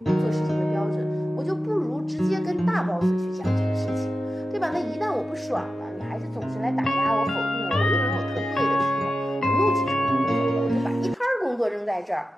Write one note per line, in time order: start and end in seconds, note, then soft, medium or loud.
0.06 2.58 D#3 medium
0.06 2.17 F#3 soft
0.06 0.49 D#4 soft
0.06 1.34 F#4 soft
0.06 3.41 A#4 soft
0.49 3.40 D#4 medium
2.18 3.00 F#3 soft
2.58 3.01 F3 soft
3.01 3.44 F#3 soft
3.44 6.00 G#2 medium
3.44 5.55 G#3 soft
3.44 3.87 C4 soft
3.44 4.71 D#4 soft
3.44 6.82 C5 medium
3.88 6.81 C4 soft
4.72 6.86 D#4 soft
5.56 6.80 G#3 soft
6.01 6.41 A#2 soft
6.42 6.85 C3 soft
6.84 7.70 C#3 soft
6.84 7.26 C#5 medium
7.06 8.34 G#4 soft
7.26 8.11 G#3 soft
7.26 7.71 F5 medium
7.71 8.57 G#2 soft
7.71 9.42 C#4 soft
7.71 8.52 D#5 medium
7.93 9.63 F4 soft
8.12 8.98 G#3 soft
8.36 8.78 G#4 soft
8.57 9.43 C#3 medium
8.57 9.38 C#5 medium
8.80 10.28 G#4 soft
9.01 10.23 G#3 soft
9.43 10.06 G#2 soft
9.43 10.23 C#4 soft
9.43 9.82 C5 medium
9.67 10.24 F4 soft
9.87 10.07 C#3 soft
9.87 10.67 C#5 medium
10.08 10.27 C3 soft
10.27 11.14 A#2 medium
10.27 10.69 A#3 medium
10.27 11.12 C#4 soft
10.27 11.14 F4 soft
10.27 10.48 A#4 soft
10.48 11.14 A#4 soft
10.69 11.14 A#3 medium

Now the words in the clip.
做事情的标准，我就不如直接跟大 boss 去讲这个事情，对吧？那一旦我不爽了，你还是总是来打压我、否定我，我又认为我特对的时候，我怒气冲冲的走了，我就把一摊儿工作扔在这儿。